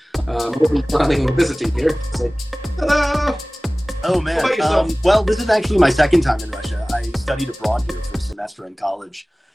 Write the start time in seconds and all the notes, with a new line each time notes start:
0.14 G#1, kick, shaker
0.40 shaker
0.53 cross-stick, shaker
0.64 kick, shaker
0.89 G#1, shaker
1.04 shaker
1.14 kick, shaker
1.28 cross-stick
1.39 C2, shaker
1.53 shaker
1.64 C2, kick, shaker
1.78 shaker
1.89 G#1, cross-stick, shaker
2.03 shaker
2.14 kick, shaker
2.39 shaker
2.53 cross-stick, shaker
2.64 kick, shaker
2.89 G#1, shaker
3.03 shaker
3.14 G#1, kick, shaker
3.28 cross-stick
3.39 shaker
3.53 shaker
3.64 kick, shaker
3.78 shaker
3.89 G#1, cross-stick, shaker
4.03 shaker
4.14 A#1, kick, shaker
4.39 shaker
4.53 cross-stick, shaker
4.64 kick, shaker
4.89 A#1, shaker
5.03 shaker
5.14 kick, shaker
5.28 cross-stick
5.39 C#2, shaker
5.53 shaker
5.64 C#2, kick, shaker
5.78 shaker
5.89 A#1, cross-stick, shaker
6.03 shaker
6.14 kick, shaker
6.39 shaker
6.53 cross-stick, shaker
6.64 kick, shaker
6.89 A#1, shaker
7.03 shaker
7.14 A#1, kick, shaker
7.28 cross-stick
7.40 shaker
7.54 shaker
7.64 kick, shaker
7.78 A#1, shaker
7.89 F1, cross-stick, shaker
8.04 shaker
8.14 G#1, kick, shaker